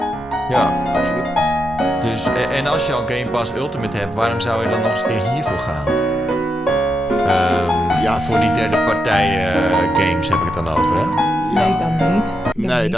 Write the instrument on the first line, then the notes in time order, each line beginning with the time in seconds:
grand piano
0.01 G#5
0.13 C#2
0.31 F#5 A#5
0.54 F3 B3 C#4 F5 G#5
0.86 F5
0.95 F3 B3 C#4 B4 D#5
1.25 F5
1.36 D#2 D#5 G#5
1.79 F#3 A#3 C#4 D#5 F#5
2.25 B1 F#3 B3 F#4 B4 D#5
2.65 D#5
2.72 C#2 A#4 C#5
3.26 F#3 A#3 F#4
3.76 C#2 F3 G#3 G#4
4.22 F#2 A#4
4.53 B4
4.64 F#3 A#3 F#4 D#5
4.73 C#5
4.85 D#5
5.05 F#3 A#3 F#4 C#5
5.25 F5
5.46 B1 D#5
5.87 D#3 B3 F#4 C#5
6.29 D#3 B3 F#4 B4
6.67 C#2 C#5
7.10 G#3 B3 F4
7.19 F5
7.29 F#5
7.50 G#3 B3 F4 F5
7.69 G#5
7.90 D#2 F#5
8.32 D#3 A#3 A#4 F5
8.73 D#3 A#3 A#4 D#5
9.11 D#2 G5
9.54 D#3 C#4 A#4
9.73 A#5
9.95 D#3 C#4 A#4 A#5
10.33 G#1 C#6
10.76 D#3 B3 B4 B5
11.13 A#5
11.18 D#3 B3 B4 G#5
11.56 A#1 F#5
11.99 F#3 C#4 A#4 F5
12.45 B1 F#3 B3 A#4 D#5